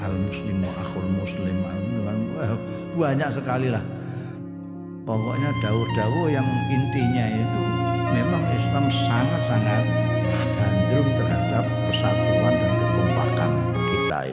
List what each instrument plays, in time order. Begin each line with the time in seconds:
Already playing: grand piano C4 D#4 G#4
0.07 grand piano C#2, cello F3, violin C#5
0.51 grand piano C#4
0.95 grand piano G#2
1.38 grand piano F4
1.82 grand piano C#4
2.24 grand piano F4
2.66 grand piano G#2
3.09 grand piano C#4
3.50 grand piano G#2
3.91 grand piano F4
4.32 grand piano C#4
4.74 grand piano F4
5.14 grand piano A#1, violin C6
5.32 grand piano C#4
5.51 grand piano F2
5.70 grand piano F4
5.89 grand piano F2, violin A#5
6.07 grand piano C#4
6.26 grand piano A#1, violin G#5
6.45 grand piano F2
6.64 grand piano C#4
6.82 grand piano F4
7.01 grand piano F2, violin F#5
7.18 grand piano C#4
7.29 violin F#5
7.35 grand piano A#1, cello F4, violin F5
7.55 grand piano F2
7.73 grand piano C#4
7.91 grand piano F4
8.06 grand piano F2, violin D#5
8.29 grand piano C#4
8.44 grand piano A#1, cello C#4, violin F5
8.64 grand piano F2
8.81 grand piano C#4
9.01 grand piano F4
9.17 grand piano F2, violin D#5
9.36 grand piano C#4
9.53 grand piano A#1, cello D#4
9.70 grand piano C4
9.88 grand piano F2
10.06 grand piano F4
10.23 grand piano F2, violin C#5
10.41 grand piano C4
10.59 grand piano A#1, violin D#5
10.77 grand piano F2
10.95 grand piano C4
11.13 grand piano F4
11.30 grand piano F2, violin F5
11.48 grand piano C4
11.66 grand piano A#1, cello D#4, violin D#5
11.83 grand piano F2
12.01 grand piano C4
12.18 grand piano F4
12.36 grand piano F2
12.53 grand piano C4
12.70 grand piano A#1, cello F4
12.88 grand piano F2
13.05 grand piano C4, cello F#4
13.10 violin F5
13.16 violin D#5
13.22 grand piano F4, violin C#5
13.32 violin D#5
13.40 grand piano F2, cello F4
13.58 grand piano C4
13.75 grand piano F2, cello G#4, violin C#6
13.93 grand piano C#4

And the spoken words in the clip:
al muslimu akhul muslim, al banyak sekali lah. Pokoknya dawuh-dawuh yang intinya itu memang Islam sangat-sangat gandrung terhadap persatuan dan kekompakan kita